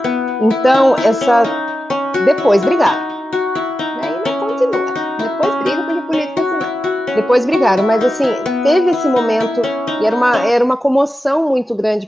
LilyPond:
\new Staff \with { instrumentName = "Qanun" } { \time 9/8 \key fis \dorian \tempo 4. = 86 b4 e'8 dis'8 e'8 cis'8 dis'4 cis'8 | fis'8 e'8 fis'8 dis'4 fis'8 e'8 dis'8 e'8 | cis'4 fis'8 dis'8 e'8 cis'8 dis'4 cis'8 | fis'8 e'8 fis'8 cis'4 fis'8 e'8 dis'8 e'8 |
b4 e'8 dis'8 e'8 cis'8 dis'4 cis'8 | }